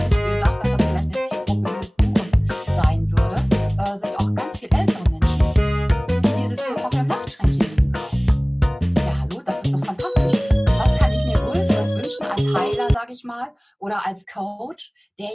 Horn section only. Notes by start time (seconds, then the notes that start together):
0.12 G#3 G#4
0.64 B3 B4
1.14 C4 C5
5.55 G#3 G#4
6.08 B3 B4
6.57 C#4 C#5